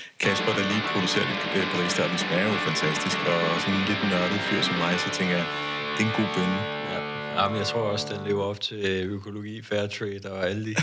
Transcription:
0.23 D2 D3 A3 D4, kick, crash
0.38 D2 D3 A3 D4, snare
0.54 D2 D3 A3 D4, kick, crash
0.69 D2 D3 A3 D4, snare
0.77 kick
0.84 D2 D3 A3 D4, kick, crash
0.98 D2 D3 A3 D4, snare
1.14 D2 D3 A3 D4, kick, crash
1.28 G1 G2 D3 G3, snare
1.37 kick
1.44 G1 G2 D3 G3, kick, crash
1.59 G1 G2 D3 G3, snare
1.74 G1 G2 D3 G3, kick, crash
1.88 G1 G2 D3 G3, snare
1.97 kick
2.04 G1 G2 D3 G3, kick, crash
2.18 G1 G2 D3 G3, snare
2.35 G1 G2 D3 G3, kick, crash
2.50 D2 D3 A3 D4, snare
2.58 kick
2.65 D2 D3 A3 D4, kick, crash
2.80 D2 D3 A3 D4, snare
2.96 D2 D3 A3 D4, kick, crash
3.10 D2 D3 A3 D4, snare
3.19 kick
3.26 D2 D3 A3 D4, kick, crash
3.41 D2 D3 A3 D4, snare
3.56 D2 D3 A3 D4, kick, crash
3.72 D2 D3 A3 D4, snare
3.79 kick
3.87 C2 C3 G3 C4, kick, crash
4.01 C2 C3 G3 C4, snare
4.17 C2 C3 G3 C4, kick, crash
4.31 C2 C3 G3 C4, snare
4.39 kick
4.46 C2 C3 G3 C4, kick, crash
4.60 C2 C3 G3 C4, snare
4.76 C2 C3 G3 C4, kick, snare
4.91 D2 D3 A3, kick, crash
4.95 D4

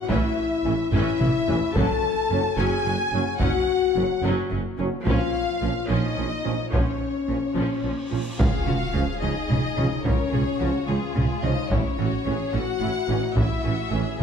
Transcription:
0.09 A1 A2 E3 C#4 E4 E5, taiko
0.63 A1 A2 E3 C#4
0.92 A1 A2 E3 C#4 E4 E5, taiko low-mid
1.19 A1 A2 E3 C#4, taiko mid
1.47 A1 A2 E3 C#4, taiko low
1.73 F#1 F#2 F#3 C#4 A4 A5, taiko
2.30 F#1 F#2 F#3 C#4
2.57 F#1 F#2 F#3 C#4 G#4 G#5
2.86 F#1 F#2 F#3 C#4
3.13 F#1 F#2 F#3 C#4
3.40 F#1 F#2 F#3 C#4 F#4 F#5, taiko
3.96 F#1 F#2 F#3 C#4
4.23 F#1 F#2 F#3 C#4
4.51 F#1 F#2 F#3 C#4
4.78 F#1 F#2 F#3 C#4
5.05 A#1 A#2 F3 C#4 F4 F5, taiko
5.62 A#1 A#2 F3 C#4
5.89 A#1 A#2 F3 C#4 D#4 D#5
6.17 A#1 A#2 F3 C#4
6.44 A#1 A#2 F3 C#4
6.72 A#1 A#2 F3 C#4 C#5, taiko, cymbal swell
7.28 A#1 A#2 F3 C#4
7.56 A#1 A#2 F3 C#4
7.83 A#1 A#2 F3 C#4
8.11 A#1 A#2 F3 C#4
8.39 C#2 C#3 F3 C#4 F4 G#4 F5, taiko, impact
8.64 C#2 C#3 F3 C#4 F#4, taiko mid
8.94 C#2 C#3 F3 C#4 G#4
9.21 C#2 C#3 F3 C#4 D#4 D#5
9.49 C#2 C#3 F3 C#4, taiko mid
9.77 C#2 C#3 F3 C#4, taiko mid
10.03 C#2 C#3 F3 C#4 A#4 C#5, taiko
10.31 C#2 C#3 F3 C#4 G#4, taiko mid
10.59 C#2 C#3 F3 C#4 F#4
10.86 C#2 C#3 F3 G#3 C#4 F4 G#4
11.15 C#2 C#3 F3 C#4, taiko mid
11.43 C#2 C#3 F3 C#4 D#4 D#5, taiko mid
11.70 A1 A2 E3 C#4 E4 C#5, taiko
11.98 A1 A2 E3 C#4 F#4
12.26 A1 A2 E3 C#4 G#4
12.53 A1 A2 E3 C#4 F#4 F#5
12.81 A1 A2 E3 C#4 E4
13.08 A1 A2 E3 C#4 D#4
13.36 A1 A2 E3 C#4 E4 E5, taiko
13.63 A1 A2 E3 C#4 F#4
13.91 A1 A2 E3 C#4 G#4
14.19 A2 E3

